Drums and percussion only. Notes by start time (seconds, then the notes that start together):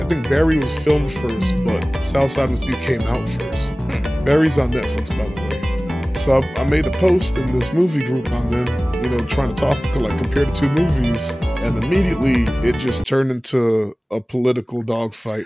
0.10 shaker
0.24 finger snap, cross-stick, shaker
0.36 kick, low conga, shaker
0.51 high conga, shaker
0.62 finger snap, cross-stick, shaker
0.77 finger snap, cross-stick, shaker
0.89 kick, shaker
1.04 high conga, shaker
1.16 high conga, shaker
1.29 finger snap, cross-stick, shaker
1.42 kick, low conga, shaker
1.57 high conga, shaker
1.69 high conga, shaker
1.82 finger snap, kick, cross-stick, shaker
1.94 finger snap, kick, cross-stick, low conga, shaker
2.09 high conga, shaker
2.21 shaker
2.35 finger snap, cross-stick, shaker
2.47 kick, low conga, shaker
2.62 high conga, shaker
2.72 finger snap, cross-stick, shaker
2.87 finger snap, cross-stick, shaker
3.00 kick, shaker
3.14 high conga, shaker
3.26 high conga, shaker
3.40 finger snap, cross-stick, shaker
3.52 kick, low conga, shaker
3.67 high conga, shaker
3.79 high conga, shaker
3.92 finger snap, kick, cross-stick, shaker
4.04 finger snap, kick, cross-stick, low conga, shaker
4.20 high conga, shaker
4.32 shaker
4.45 finger snap, cross-stick, shaker
4.58 kick, low conga, shaker
4.72 high conga, shaker
4.83 finger snap, cross-stick, shaker
4.98 finger snap, cross-stick, shaker
5.10 kick, shaker
5.25 high conga, shaker
5.37 high conga, shaker
5.51 finger snap, cross-stick, shaker
5.63 kick, low conga, shaker
5.78 high conga, shaker
5.90 high conga, shaker
6.03 finger snap, kick, cross-stick, shaker
6.15 finger snap, kick, cross-stick, low conga, shaker
6.30 high conga, shaker
6.42 shaker
6.56 finger snap, cross-stick, shaker
6.68 kick, low conga, shaker
6.83 high conga, shaker
6.93 finger snap, cross-stick, shaker
7.08 finger snap, cross-stick, shaker
7.21 kick, shaker
7.36 high conga, shaker
7.47 high conga, shaker
7.61 finger snap, cross-stick, shaker
8.25 finger snap, kick, cross-stick, low conga, shaker
8.41 high conga, shaker
8.53 shaker
8.67 finger snap, cross-stick, shaker
8.79 kick, low conga, shaker
8.93 high conga, shaker
9.04 finger snap, cross-stick, shaker
9.19 finger snap, cross-stick, shaker
9.31 kick, shaker
9.46 shaker
9.58 mid tom, high conga, shaker
9.71 finger snap, cross-stick, shaker
9.84 kick, low conga, shaker
9.99 high conga, shaker
10.11 high conga, shaker
10.24 finger snap, kick, cross-stick, shaker
10.36 finger snap, kick, cross-stick, low conga, shaker
10.51 high conga, shaker
10.63 shaker
10.77 finger snap, cross-stick, shaker
10.89 kick, low conga, shaker
11.04 high conga, shaker
11.14 finger snap, cross-stick, shaker
11.29 finger snap, cross-stick, shaker
11.42 kick, shaker
11.57 shaker
11.68 mid tom, high conga, shaker
11.82 finger snap, cross-stick, shaker
11.94 kick, low conga, shaker
12.09 high conga, shaker
12.22 high conga, shaker
12.35 finger snap, kick, cross-stick, shaker
12.46 finger snap, kick, cross-stick, low conga, shaker
12.62 high conga, shaker
12.74 shaker
12.88 finger snap, cross-stick, shaker
13.00 kick, low conga, shaker